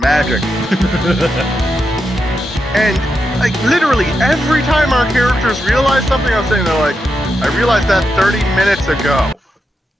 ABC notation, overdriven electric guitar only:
X:1
M:4/4
L:1/8
Q:1/4=154
K:Bdor
V:1 name="Overdriven electric guitar" clef=bass
[B,,F,B,] [B,,F,] [A,,E,A,] z [D,A,D] [B,,F,] [B,,F,B,]2 | [E,B,E] [A,EA] [B,,F,] [B,,F,B,] z [C,G,C] [B,,F,] [D,A,D] | [B,,F,B,] [B,,F,] [A,,E,A,] z [D,A,D] [B,,F,] [B,,F,B,]2 | [E,B,E] [A,EA] [B,,F,] [B,,F,B,] z [C,G,C] [B,,F,] [D,A,D] |
[B,,F,B,] [B,,F,] [A,,E,A,] z [D,A,D] [B,,F,] [B,,F,B,]2 | [E,B,E] [A,EA] [B,,F,] [B,,F,B,] z [C,G,C] [B,,F,] [D,A,D] |]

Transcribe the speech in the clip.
magic? and like literally every time our characters realize something, I was saying they're like, "I realized that 30 minutes ago."